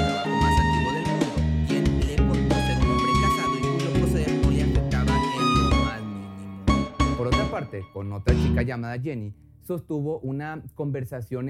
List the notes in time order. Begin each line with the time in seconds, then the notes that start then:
Already playing: D#3 G#3 C#4 G#4 F5
0.09 snare, ride
0.25 D#3 G#3 C#4 G#4 A#5
0.40 D#2, ride
0.57 D#2, kick, ride
0.73 ride
0.89 muted fretless electric bass stroke
1.05 D#3, snare, ride
1.21 snare, ride
1.36 D#2, ride
1.69 D#3 G#3 C#4 F4, ride
1.85 C#2, kick, ride
2.02 kick, ride
2.18 C2 D#3 G#3 C#4 G#4, kick
2.34 ride
2.50 G#5, snare, ride
2.66 ride
2.82 C#2 D#3 B3 C#4 F#4 C#6, kick, snare
2.99 ride
3.14 C#2, ride
3.31 ride
3.46 muted fretless electric bass stroke
3.63 C#3, ride
3.80 ride
3.94 C#2 D#3 B3 C#4 F#4, ride
4.26 D#3 B3 C#4 F#4, ride
4.43 C#2, kick, ride
4.59 ride
4.75 C#3, kick
4.91 C#2, ride
5.06 D#3 B3 C#4 G#4 B5, ride
5.23 ride
5.39 D#3 B3 C#4 F#4 D#6
5.54 C#2, ride
5.71 C#2 G#3 B3 C#4 C#6, kick, snare
6.68 C#2 G#3 B3 C#4 C#6, kick, snare
7.00 C#2 G#3 B3 C#4 C#6, kick, snare
7.32 C#2 G#3 B3 C#4 C#6, kick, snare
8.28 D#2 D#3 F#3 A#3 F#4, kick, crash